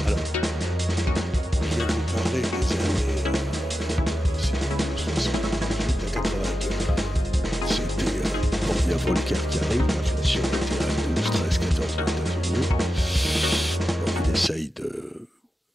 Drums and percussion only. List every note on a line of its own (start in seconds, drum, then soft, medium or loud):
0.07 kick loud
0.07 closed hi-hat medium
0.16 snare medium
0.25 closed hi-hat medium
0.43 snare loud
0.43 closed hi-hat medium
0.60 snare soft
0.60 closed hi-hat medium
0.79 closed hi-hat loud
0.89 snare soft
0.97 snare medium
0.97 closed hi-hat medium
1.07 kick medium
1.15 snare loud
1.15 closed hi-hat medium
1.34 kick loud
1.34 closed hi-hat medium
1.43 closed hi-hat soft
1.52 kick loud
1.52 closed hi-hat medium
1.61 snare medium
1.71 snare medium
1.71 closed hi-hat medium
1.80 closed hi-hat soft
1.89 snare loud
1.89 closed hi-hat medium
1.98 snare soft
2.08 closed hi-hat medium
2.16 snare medium
2.25 snare loud
2.25 closed hi-hat medium
2.43 snare loud
2.43 closed hi-hat medium
2.53 snare soft
2.62 kick medium
2.62 closed hi-hat medium
2.70 snare loud
2.70 closed hi-hat medium
2.80 snare medium
2.80 closed hi-hat medium
2.84 snare loud
2.84 closed hi-hat medium
2.88 snare medium
2.88 closed hi-hat medium
2.94 snare medium
2.94 closed hi-hat medium
2.97 kick loud
2.97 closed hi-hat medium
3.07 snare soft
3.17 closed hi-hat medium
3.34 snare loud
3.34 closed hi-hat medium
3.53 snare medium
3.53 closed hi-hat medium
3.70 closed hi-hat medium
3.80 snare soft
3.89 snare medium
3.89 closed hi-hat medium
3.98 kick loud
4.06 snare loud
4.06 closed hi-hat medium
4.25 kick loud
4.25 closed hi-hat medium
4.34 closed hi-hat soft
4.43 kick loud
4.43 closed hi-hat medium
4.53 snare medium
4.61 snare medium
4.61 closed hi-hat medium
4.71 closed hi-hat soft
4.79 snare loud
4.79 closed hi-hat loud
4.89 snare soft
4.98 closed hi-hat medium
5.07 snare medium
5.16 snare loud
5.16 closed hi-hat medium
5.24 snare loud
5.24 closed hi-hat medium
5.34 snare loud
5.34 closed hi-hat medium
5.43 snare loud
5.43 closed hi-hat medium
5.52 snare loud
5.52 closed hi-hat medium
5.61 snare medium
5.61 closed hi-hat medium
5.70 snare loud
5.70 closed hi-hat medium
5.79 snare loud
5.79 closed hi-hat medium
5.89 kick loud
5.89 closed hi-hat medium
5.98 snare soft
6.07 closed hi-hat medium
6.25 snare loud
6.25 closed hi-hat medium
6.44 snare soft
6.44 closed hi-hat medium
6.61 closed hi-hat medium
6.70 snare soft
6.80 snare medium
6.80 closed hi-hat medium
6.89 kick loud
6.97 snare loud
6.97 closed hi-hat medium
7.15 kick medium
7.15 closed hi-hat medium
7.25 closed hi-hat soft
7.33 kick loud
7.33 closed hi-hat medium
7.44 snare medium
7.52 snare medium
7.52 closed hi-hat medium
7.62 closed hi-hat soft
7.70 snare loud
7.70 closed hi-hat medium
7.79 snare soft
7.89 closed hi-hat medium
7.98 snare medium
8.06 snare loud
8.06 closed hi-hat medium
8.25 snare loud
8.25 closed hi-hat medium
8.34 snare soft
8.43 kick loud
8.43 closed hi-hat medium
8.52 snare loud
8.52 closed hi-hat medium
8.61 snare medium
8.61 closed hi-hat medium
8.66 snare medium
8.66 closed hi-hat medium
8.71 snare medium
8.71 closed hi-hat medium
8.75 snare medium
8.75 closed hi-hat medium
8.79 kick loud
8.79 closed hi-hat loud
8.89 snare soft
8.98 closed hi-hat medium
9.16 snare loud
9.16 closed hi-hat medium
9.34 snare medium
9.34 closed hi-hat medium
9.52 closed hi-hat medium
9.61 snare medium
9.70 snare medium
9.70 closed hi-hat medium
9.80 kick loud
9.89 snare loud
9.89 closed hi-hat medium
10.06 kick medium
10.06 closed hi-hat medium
10.17 closed hi-hat soft
10.25 kick loud
10.25 closed hi-hat loud
10.35 snare medium
10.44 snare loud
10.44 closed hi-hat medium
10.52 snare loud
10.52 closed hi-hat medium
10.61 snare loud
10.61 closed hi-hat medium
10.70 snare loud
10.70 closed hi-hat medium
10.80 snare loud
10.80 closed hi-hat medium
10.89 snare loud
10.89 closed hi-hat medium
10.98 snare loud
10.98 closed hi-hat medium
11.16 snare loud
11.16 closed hi-hat medium
11.34 snare loud
11.34 closed hi-hat medium
11.52 kick loud
11.52 closed hi-hat medium
11.62 snare medium
11.71 kick loud
11.71 closed hi-hat loud
11.81 snare medium
11.89 closed hi-hat medium
12.07 snare loud
12.07 closed hi-hat medium
12.25 snare soft
12.25 closed hi-hat medium
12.43 closed hi-hat medium
12.53 snare soft
12.62 snare medium
12.62 closed hi-hat medium
12.71 kick loud
12.79 snare loud
12.79 closed hi-hat loud
12.98 kick medium
12.98 closed hi-hat medium
13.07 closed hi-hat soft
13.16 kick loud
13.16 closed hi-hat loud
13.25 snare soft
13.34 snare medium
13.34 closed hi-hat medium
13.44 closed hi-hat soft
13.52 snare loud
13.52 closed hi-hat medium
13.62 snare soft
13.71 closed hi-hat medium
13.80 snare medium
13.89 snare loud
13.89 closed hi-hat medium
14.07 snare loud
14.07 closed hi-hat medium
14.16 snare soft
14.24 kick medium
14.24 closed hi-hat medium
14.34 snare medium
14.34 closed hi-hat medium
14.43 closed hi-hat medium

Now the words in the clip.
Alors, je vais vous parler des années attendez, c'était de 78 à 82. C'était. Euh, bon, il y a Volcker qui arrive, l'inflation était à 12, 13, 14 aux États-Unis. Bon, il essaye de.